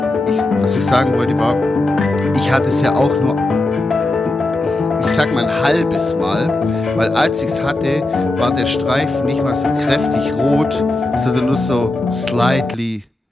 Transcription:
felt piano
Already playing: D3 A3 A4 D5 F#5
0.03 D5
0.14 A4
0.27 A3
0.39 F#5
0.51 G2 B4
0.64 A4
0.76 D3
0.88 G5
1.03 B4
1.13 A4
1.27 D3
1.39 G5
1.49 B4
1.62 A4
1.76 D3
1.88 G5
1.98 G2 B4 G6 A6
2.04 B6
2.13 A4
2.24 D3
2.35 G5
2.46 B4
2.60 A4
2.72 D3
2.84 G5
2.97 B4
3.10 A4
3.23 D3
3.38 G5
3.50 A2 B4
3.66 A4
3.77 E3
3.91 E5
4.00 B4
4.13 A4
4.25 E3
4.40 E5
4.53 B4
4.66 A4
4.79 E3
4.90 E5
5.03 A2 B4 E6 A6
5.10 B6
5.17 A4
5.31 E3
5.43 E5
5.56 B4
5.68 A4
5.81 E3
5.95 E5
6.06 B4
6.20 A4
6.33 E3
6.49 E5
6.61 A2 E5
6.74 A4
6.87 C#5
6.95 E3 E5
7.12 C#5
7.25 A4
7.38 C#5
7.47 E3
7.51 E5
7.63 C#5
7.76 E3 A4
7.86 C#5
8.02 E5
8.13 F#2 F#5
8.26 A4
8.39 C#5
8.46 C#3
8.51 F#5
8.63 C#5
8.74 A4
8.86 C#5
8.95 C#3
8.99 F#5
9.14 C#5
9.25 A4
9.29 C#3
9.39 C#5
9.52 F#5
9.64 D3 F#5
9.77 A4
9.87 E5
9.97 A3
10.03 F#5
10.14 E5
10.25 A4
10.39 E5
10.48 A3
10.52 F#5
10.64 E5
10.75 A4
10.79 A3
10.89 E5
11.02 F#5
11.13 B2 F#5
11.29 A4
11.42 D5
11.52 F#3 F#5
11.69 D5
11.82 A4
11.96 D5
12.02 F#3
12.07 F#5
12.23 D5
12.36 A4
12.41 F#3
12.50 D5
12.59 F#5

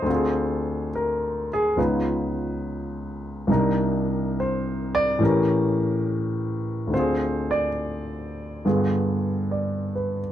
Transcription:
grand piano
Already playing: C5
0.02 D2 D3
0.07 C4 F4
0.13 G#4
0.95 A#4
1.53 G#4
1.77 C#2 C#3 B3 D#4 F4 B4
3.47 C2 C3 D4 D#4
3.52 A#4
4.40 C5
4.95 D5
5.19 A2 E3 C#4 G4
5.24 A#4
6.87 D2 D3
6.93 C4 F4 C5
6.99 G#4
7.51 D5
8.65 G2 D3 B3 F4 G#4
9.51 D5
9.95 B4

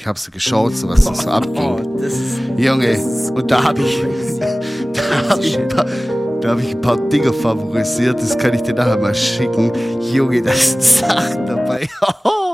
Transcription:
upright piano
0.46 C3
0.65 G3
0.84 A#3
1.02 G4
1.21 D#4
1.40 A#3
1.59 G4
1.76 A#3
1.94 G3
2.12 C3
2.30 A#3
2.49 G3
2.68 G4
2.87 D#4
3.05 A#3
3.24 G4
3.44 A#3
3.53 G4
3.64 G3
3.82 C3 A#4
4.03 G3
4.23 A#3
4.41 G4 D#5
4.61 D#4
4.80 A#3
4.98 G4 D5
5.17 A#3
5.35 G3
5.53 C3 C5
5.73 A#3
5.92 G3
6.08 G4 A#4
6.27 D#4
6.46 A#3
6.64 G4
6.83 A#3
6.91 G4
7.02 G3
7.19 D#3 A#4
7.39 A#3
7.57 D#4
7.75 A#3 D#5
7.95 F4
8.13 D#4
8.30 A#3 D5
8.50 D#4
8.68 A#3
8.85 A#2 C5
9.04 F3
9.21 A#3
9.38 F4 A#4
9.57 D4
9.75 A#3
9.94 F4
10.11 A#3
10.29 F3
10.47 C3 C5
10.66 G3
10.85 A#3
11.03 D#4 F5
11.21 A#3
11.39 G3
11.56 D#4 D#5

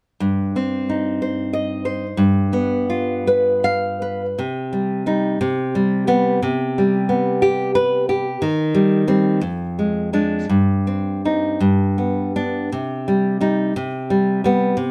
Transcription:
nylon-string guitar
0.20 G2
0.56 C4
0.90 D#4
1.22 C5
1.53 D#5
1.85 C5
2.17 G2
2.53 B3
2.90 F4
3.27 B4
3.64 F5
4.02 B4
4.39 C3
4.73 G3
5.06 G3 D#4
5.41 C3
5.75 G3
6.07 G3 B3
6.42 C3
6.78 G3
7.09 B3
7.42 G4
7.75 B4
8.09 G4
8.42 D#3
8.75 G3
9.07 G3 C4
9.41 F2
9.79 G#3
10.13 G#3 D4
10.49 G2
10.87 C4
11.25 C4 D#4
11.60 G2
11.98 B3
12.36 B3 D4
12.72 C3
13.08 G3
13.41 G3 D#4
13.76 C3
14.10 G3
14.44 G3 B3
14.77 C3

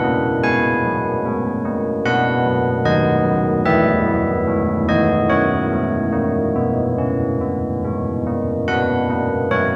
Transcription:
church bells
Already playing: B4 F#5
0.04 A#3
0.44 G#3 G#5
0.84 F#3
1.25 G#3
1.65 A#3
2.06 B3 B4 F#5
2.46 F#3
2.85 D#3 D#5
3.24 F#3
3.65 E3 B4 E5
4.06 F#3
4.47 G#3
4.89 E3 D#5
5.30 F#3 A#4 C#5
5.72 G#3
6.13 A#3
6.56 B3
6.98 C#4
7.41 B3
7.84 G#3
8.27 A#3
8.68 B3 B4 F#5
9.10 A#3
9.51 F#3 C#5

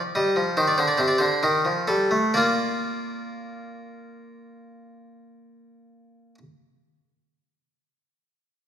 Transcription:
harpsichord
0.15 G3 D#5
0.36 F3
0.57 D#3 C5
0.67 D5
0.78 D3 C5
0.88 D5
0.98 C3 C5
1.08 D5
1.18 D3 C5
1.43 D#3 A#4
1.65 F3
1.88 G3 A4
2.11 A3
2.34 A#3 F4 A#4 D5

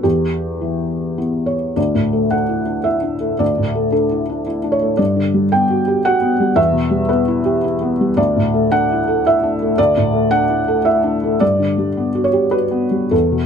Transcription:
felt piano
0.03 E2 G4
0.61 E3
1.18 B3 E4
1.46 C#5
1.76 D2 D5
1.95 A2
2.13 A3
2.31 D4 F#5
2.49 E4
2.66 D4
2.84 E4 E5
3.03 D4
3.20 A3
3.39 D2 D5
3.58 A2
3.75 A3
3.92 D4 A4
4.11 E4
4.30 D4
4.46 E4
4.64 D4
4.72 C#5
4.82 A3
4.97 G2 D5
5.16 D3
5.34 G3
5.52 B3 G5
5.70 F#4
5.88 G4
6.05 F#4 F#5
6.22 B3
6.40 G3
6.56 E2 E5
6.73 B2
6.91 G3
7.09 B3 B4
7.28 E4
7.45 G4
7.64 E4
7.81 B3
8.01 G3
8.17 D2 D5
8.36 A2
8.54 A3
8.72 D4 F#5
8.92 E4
9.08 A4
9.27 E4 E5
9.43 D4
9.62 A3
9.78 D2 D5
9.97 A2
10.13 A3
10.31 D4 F#5
10.49 E4
10.68 A4
10.85 E4 E5
11.04 D4
11.24 A3
11.40 G2 D5
11.60 D3
11.78 G3
11.97 B3
12.15 F#4
12.24 C#5
12.33 G4
12.51 F#4 B4
12.71 B3
12.91 G3
13.11 E2 A4
13.32 B2

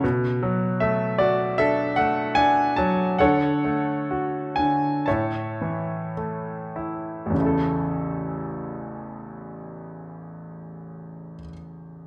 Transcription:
grand piano
0.04 B2
0.43 F#3
0.80 A3 E5
1.18 F#4 D5
1.58 D4 A4 E5
1.96 A3 F#5
2.35 D4 G#5
2.76 F#3 A5
3.18 D3 A4 C#5 F#5
3.65 A3
4.11 F#4
4.56 D3 G#5
5.06 A2 C#5 E5 A5
5.62 E3
6.17 A3
6.76 E4
7.26 A1
7.30 E2 C#3
7.38 A3 E4
7.46 A4

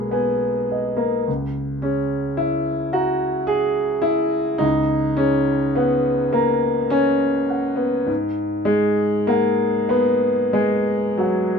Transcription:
grand piano
Already playing: B1 G#3 A#3 B3 G#4 D#5 B5
0.11 B3 G#5
0.71 D#5
0.97 A#3
1.27 C#2
1.82 C#4 G#4
2.37 E4 E5
2.93 F#4 A#5
3.47 G#4 G#5
4.02 E4 E5
4.58 C#2 D#4
5.17 C#4 G#4
5.75 B3 F#5
6.33 A#3 A#5
6.90 C#4 G#5
7.49 F#5
7.76 B3
8.06 G#2
8.65 G#3 G#4
9.27 A#3 F#5
9.89 B3 B5
10.53 G#3 G#5
11.18 F#3 F#5

